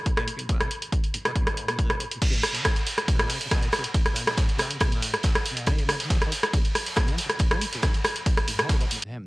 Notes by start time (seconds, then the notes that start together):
0.06 kick, closed hi-hat
0.17 cross-stick, closed hi-hat
0.28 closed hi-hat
0.39 closed hi-hat
0.49 kick, closed hi-hat
0.60 cross-stick, closed hi-hat
0.71 closed hi-hat
0.82 closed hi-hat
0.92 kick, closed hi-hat
1.04 closed hi-hat
1.14 closed hi-hat
1.25 cross-stick, closed hi-hat
1.36 kick, closed hi-hat
1.47 cross-stick, closed hi-hat
1.57 closed hi-hat
1.68 cross-stick, closed hi-hat
1.79 kick, closed hi-hat
1.90 cross-stick, closed hi-hat
2.00 closed hi-hat
2.12 closed hi-hat
2.22 kick, closed hi-hat, ride, crash
2.33 closed hi-hat
2.43 cross-stick, closed hi-hat, open hi-hat
2.54 snare, closed hi-hat
2.65 kick, cross-stick, snare, closed hi-hat, ride
2.76 closed hi-hat
2.87 closed hi-hat, open hi-hat
2.98 cross-stick, closed hi-hat
3.08 kick, closed hi-hat, ride
3.19 cross-stick, closed hi-hat
3.30 open hi-hat
3.41 closed hi-hat
3.51 kick, cross-stick, snare, closed hi-hat, ride
3.63 closed hi-hat
3.72 cross-stick, snare, closed hi-hat, open hi-hat
3.84 closed hi-hat
3.94 kick, closed hi-hat, ride
4.06 cross-stick, closed hi-hat
4.16 closed hi-hat, open hi-hat
4.27 cross-stick, snare, closed hi-hat
4.38 kick, snare, closed hi-hat, ride
4.49 closed hi-hat
4.58 cross-stick, closed hi-hat, open hi-hat
4.71 closed hi-hat
4.80 kick, cross-stick, closed hi-hat, ride
4.92 closed hi-hat
5.02 closed hi-hat, open hi-hat
5.14 cross-stick, closed hi-hat
5.23 kick, snare, closed hi-hat, ride
5.35 cross-stick, snare, closed hi-hat
5.45 closed hi-hat, open hi-hat
5.57 closed hi-hat
5.67 kick, cross-stick, closed hi-hat, ride
5.79 closed hi-hat
5.89 cross-stick, closed hi-hat, open hi-hat
6.00 snare, closed hi-hat
6.10 kick, snare, closed hi-hat, ride
6.22 cross-stick, closed hi-hat
6.32 snare, closed hi-hat, open hi-hat
6.43 cross-stick, closed hi-hat
6.53 kick, closed hi-hat, ride
6.65 closed hi-hat
6.75 cross-stick, open hi-hat
6.86 snare, closed hi-hat
6.96 kick, cross-stick, snare, closed hi-hat, ride
7.08 closed hi-hat
7.18 snare, closed hi-hat, open hi-hat
7.30 cross-stick, closed hi-hat
7.39 kick, closed hi-hat, ride
7.51 cross-stick, closed hi-hat
7.61 closed hi-hat, open hi-hat
7.73 snare, closed hi-hat
7.83 kick, cross-stick, snare, closed hi-hat, ride
7.94 closed hi-hat
8.04 cross-stick, closed hi-hat, open hi-hat
8.16 closed hi-hat
8.26 kick, closed hi-hat, ride
8.37 cross-stick, closed hi-hat
8.48 closed hi-hat, open hi-hat
8.59 cross-stick, closed hi-hat
8.69 kick, snare, closed hi-hat, ride
8.80 snare, closed hi-hat
8.91 closed hi-hat, open hi-hat